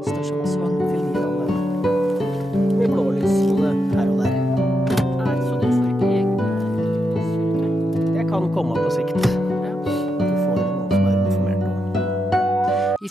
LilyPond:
\new Staff \with { instrumentName = "Nylon-string guitar" } { \time 3/4 \key d \major \tempo 4 = 85 << { a'4. b'8 cis''8 b'8 | a'4. g'8 a'4 | e''8 d''8 c''8 b'8 a'8 g'8 | b'4 a'4. r8 |
b'4. cis''8 d''8 cis''8 | d''4. e''8 fis''8 d''8 | } \\ { d8 fis8 fis'8 d'8 fis8 d'8 | cis8 g8 cis'8 g8 cis'8 g8 | c8 fis8 fis'8 d'8 b,8 <g d'>8 | a,8 e8 e'8 cis'8 e8 cis'8 |
d8 fis8 fis'8 d'8 fis8 d'8 | g,8 fis8 fis'8 b'8 fis'8 b'8 | } >> }